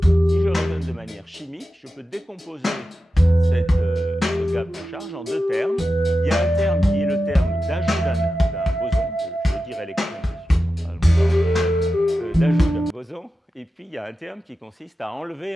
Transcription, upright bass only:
0.03 0.92 E2 medium
3.17 3.62 E2 medium
3.69 4.59 E2 medium
5.78 6.83 E2 medium
6.83 7.28 G2 medium
7.35 8.25 E2 medium
10.50 10.95 E2 medium
11.03 11.92 E2 medium
12.34 12.56 E3 medium
12.60 12.90 E2 medium

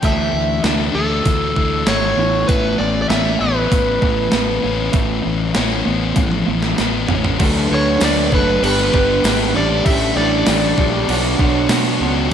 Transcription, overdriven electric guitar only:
0.05 0.61 E5 loud
0.95 1.90 A4 medium
1.88 2.51 C#5 medium
2.48 2.80 B4 loud
2.78 3.01 D5 medium
3.02 3.09 D5 medium
3.09 3.38 E5 loud
3.41 6.75 B4 medium
7.74 8.01 C#5 medium
8.04 8.34 D5 medium
8.34 8.62 B4 medium
8.64 9.56 B4 medium
9.56 9.86 D5 medium
9.86 10.14 E5 loud
10.17 11.96 D5 medium

